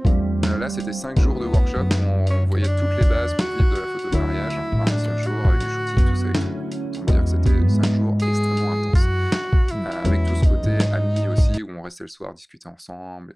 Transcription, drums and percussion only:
0.05 kick, closed hi-hat
0.43 snare, closed hi-hat
0.80 closed hi-hat
1.17 kick, closed hi-hat
1.54 kick, closed hi-hat
1.91 snare, closed hi-hat
2.27 closed hi-hat
2.64 closed hi-hat
3.01 kick, closed hi-hat
3.39 snare, closed hi-hat
3.60 kick
3.75 closed hi-hat
3.99 closed hi-hat
4.12 closed hi-hat
4.50 closed hi-hat
4.87 snare, closed hi-hat
5.23 closed hi-hat
5.45 kick
5.60 snare, closed hi-hat
5.97 kick, closed hi-hat
6.35 snare, closed hi-hat
6.72 closed hi-hat
6.95 closed hi-hat
7.08 kick, closed hi-hat
7.46 kick, closed hi-hat
7.83 snare, closed hi-hat
8.20 closed hi-hat
8.57 closed hi-hat
8.93 kick, closed hi-hat
9.32 snare, closed hi-hat
9.53 kick
9.68 closed hi-hat
9.92 closed hi-hat
10.05 closed hi-hat
10.28 closed hi-hat
10.42 kick, closed hi-hat
10.80 snare, closed hi-hat
11.16 closed hi-hat
11.38 kick, closed hi-hat
11.54 snare, closed hi-hat

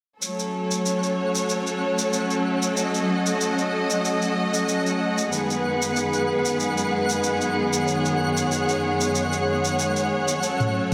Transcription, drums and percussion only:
0.22 shaker
0.39 shaker
0.71 shaker
0.86 shaker
1.03 shaker
1.35 shaker
1.49 shaker
1.67 shaker
1.99 shaker
2.13 shaker
2.30 shaker
2.62 shaker
2.77 shaker
2.95 shaker
3.26 shaker
3.41 shaker
3.59 shaker
3.90 shaker
4.05 shaker
4.22 shaker
4.54 shaker
4.69 shaker
4.86 shaker
5.18 shaker
5.33 shaker
5.50 shaker
5.82 shaker
5.96 shaker
6.13 shaker
6.45 shaker
6.60 shaker
6.78 shaker
7.09 shaker
7.24 shaker
7.41 shaker
7.73 shaker
7.88 shaker
8.05 shaker
8.37 shaker
8.52 shaker
8.69 shaker
9.01 shaker
9.15 shaker
9.33 shaker
9.65 shaker
9.79 shaker
9.96 shaker
10.28 shaker
10.43 shaker
10.60 mid tom, shaker

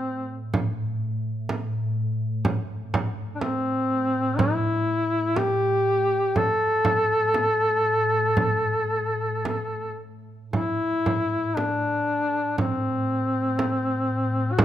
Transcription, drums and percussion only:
0.54 frame drum
1.49 frame drum
2.45 frame drum
2.94 frame drum
3.41 frame drum
4.39 frame drum
5.36 frame drum
6.36 frame drum
6.85 frame drum
7.34 frame drum
8.37 frame drum
9.45 frame drum
10.53 frame drum
11.06 frame drum
11.57 frame drum
12.58 frame drum
13.59 frame drum
14.59 frame drum

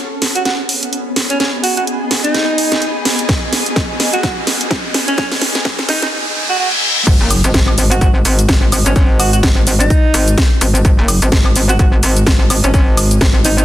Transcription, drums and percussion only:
0.22 snare, open hi-hat
0.35 closed hi-hat
0.45 snare, closed hi-hat
0.69 open hi-hat
0.83 closed hi-hat
0.93 closed hi-hat
1.16 snare, open hi-hat
1.30 closed hi-hat
1.40 snare, closed hi-hat
1.64 open hi-hat
1.77 closed hi-hat
1.87 closed hi-hat
2.11 snare, open hi-hat
2.25 closed hi-hat
2.34 snare, closed hi-hat
2.58 open hi-hat
2.72 snare, closed hi-hat
2.82 closed hi-hat
3.05 snare, open hi-hat
3.19 closed hi-hat
3.29 kick, snare, closed hi-hat
3.53 snare, open hi-hat
3.66 closed hi-hat
3.76 kick, snare, closed hi-hat
4.00 snare, open hi-hat
4.13 closed hi-hat
4.23 kick, snare, closed hi-hat
4.47 snare, open hi-hat
4.61 closed hi-hat
4.71 kick, snare, closed hi-hat
4.94 snare, open hi-hat
5.08 closed hi-hat
5.18 kick, snare, closed hi-hat
5.32 snare, open hi-hat
5.41 snare, open hi-hat
5.55 snare, closed hi-hat
5.65 kick, snare, closed hi-hat
5.79 snare
5.89 snare, open hi-hat
6.02 snare, closed hi-hat
7.07 kick, closed hi-hat, crash, shaker
7.31 open hi-hat, high woodblock, shaker
7.44 closed hi-hat, shaker
7.54 kick, snare, closed hi-hat, shaker
7.68 high woodblock
7.78 open hi-hat, shaker
7.91 closed hi-hat, shaker
8.01 kick, closed hi-hat, shaker
8.25 open hi-hat, shaker
8.39 closed hi-hat, shaker
8.49 kick, snare, closed hi-hat, shaker
8.72 open hi-hat, high woodblock, shaker
8.86 closed hi-hat, shaker
8.96 kick, closed hi-hat, shaker
9.20 open hi-hat, high woodblock, shaker
9.33 closed hi-hat, shaker
9.43 kick, snare, closed hi-hat, shaker
9.67 open hi-hat, shaker
9.80 closed hi-hat, shaker
9.90 kick, closed hi-hat, shaker
10.14 open hi-hat, shaker
10.28 closed hi-hat, shaker
10.38 kick, snare, closed hi-hat, shaker
10.61 open hi-hat, shaker
10.75 closed hi-hat, shaker
10.85 kick, closed hi-hat, shaker
11.08 open hi-hat, high woodblock, shaker
11.22 closed hi-hat, shaker
11.32 kick, snare, closed hi-hat, shaker
11.46 high woodblock
11.56 open hi-hat, shaker
11.69 closed hi-hat, shaker
11.79 kick, closed hi-hat, shaker
12.03 open hi-hat, shaker
12.17 closed hi-hat, shaker
12.27 kick, snare, closed hi-hat, shaker
12.50 open hi-hat, high woodblock, shaker
12.64 closed hi-hat, shaker
12.74 kick, closed hi-hat, shaker
12.97 open hi-hat, high woodblock, shaker
13.11 closed hi-hat, shaker
13.21 kick, snare, closed hi-hat, shaker
13.45 open hi-hat, shaker
13.58 closed hi-hat, shaker

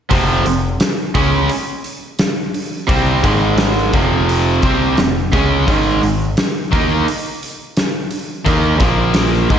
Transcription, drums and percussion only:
0.11 kick, open hi-hat
0.46 open hi-hat
0.80 snare, open hi-hat
1.15 kick, open hi-hat
1.49 open hi-hat
1.84 open hi-hat
2.19 snare, open hi-hat
2.54 open hi-hat
2.89 kick, open hi-hat
3.24 kick, open hi-hat
3.58 snare, open hi-hat
3.77 snare
3.93 kick, open hi-hat
4.29 open hi-hat
4.62 kick, open hi-hat
4.97 snare, open hi-hat
5.33 kick, open hi-hat
5.68 kick, open hi-hat
6.03 open hi-hat
6.37 snare, open hi-hat
6.73 kick, open hi-hat
7.08 open hi-hat
7.43 open hi-hat
7.77 snare, open hi-hat
8.11 open hi-hat
8.46 kick, open hi-hat
8.80 kick, open hi-hat
9.14 snare, open hi-hat
9.33 snare
9.50 kick, open hi-hat

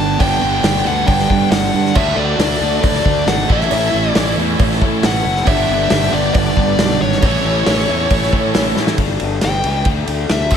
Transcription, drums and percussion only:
0.20 kick, open hi-hat, cowbell
0.63 snare, open hi-hat, cowbell
1.07 kick, open hi-hat, cowbell
1.19 snare
1.30 kick
1.52 snare, open hi-hat, cowbell
1.86 snare
1.95 kick, cowbell, crash
2.40 snare, open hi-hat, cowbell
2.84 kick, open hi-hat, cowbell
2.94 snare
3.06 kick
3.28 snare, open hi-hat, cowbell
3.50 kick
3.61 snare
3.71 open hi-hat, cowbell
4.15 snare, open hi-hat, cowbell
4.59 kick, open hi-hat, cowbell
4.72 snare
4.82 kick
5.03 snare, open hi-hat, cowbell
5.36 snare
5.46 kick, open hi-hat, cowbell
5.90 snare, open hi-hat, cowbell
6.34 kick, open hi-hat, cowbell
6.57 kick
6.79 snare, open hi-hat, cowbell
7.12 snare
7.22 kick, open hi-hat, cowbell
7.66 snare, open hi-hat, cowbell
8.10 kick, open hi-hat, cowbell
8.22 snare
8.33 kick
8.54 snare, open hi-hat, cowbell
8.76 snare
8.87 snare
8.98 kick, ride
9.20 ride
9.41 snare, ride
9.64 ride
9.85 kick, ride
10.07 ride
10.29 snare, ride
10.50 kick, crash

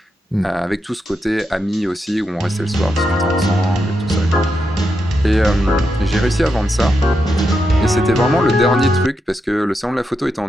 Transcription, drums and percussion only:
1.06 closed hi-hat
1.39 closed hi-hat
1.73 closed hi-hat
2.07 closed hi-hat
2.40 ride
2.74 snare, hi-hat pedal, ride
2.96 ride
3.30 ride
3.42 snare, hi-hat pedal, ride
3.63 ride
3.76 ride
4.10 snare, hi-hat pedal, ride
4.31 ride
4.43 ride
4.77 snare, hi-hat pedal, ride
4.99 ride
5.11 ride
5.33 ride
5.45 snare, hi-hat pedal, ride
5.78 ride
6.12 snare, hi-hat pedal, ride
6.46 ride
6.80 snare, hi-hat pedal, ride
7.02 ride
7.25 snare
7.37 snare
7.48 snare, hi-hat pedal
7.70 kick, crash
8.16 hi-hat pedal, ride
8.49 ride
8.83 hi-hat pedal, ride

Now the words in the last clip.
Hmm. Euh, avec tout ce côté ami aussi, où on restait le soir discuter ensemble et tout ça. Quoi. et j'ai réussi à vendre ça. Et c'était vraiment le dernier truc, parce que le salon de la photo était en